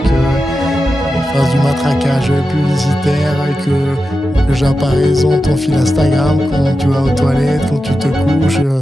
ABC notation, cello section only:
X:1
M:4/4
L:1/16
Q:1/4=111
K:F#dor
V:1 name="Cello section" clef=bass
E,, z2 E,, E,, E,, E,, E,, E,, E,, E,, E,, E,, E,, E,, E,, | F,, z2 F,, F,, F,, F,, F,, F,, F,, F,, F,, F,, F,, F,, F,, | F,, F,, F,, F,, F,, F,, F,, F,, F,, z F,, F,, F,, F,, F,, F,, | F,, F,, F,, F,, F,, F,, F,, F,, F,, z F,, F,, F,, F,, F,, F,, |]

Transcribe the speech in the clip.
qu'ils fassent du matraquage publicitaire et que, que j'apparaisse dans ton fil Instagram quand tu vas aux toilettes, quand tu te couches,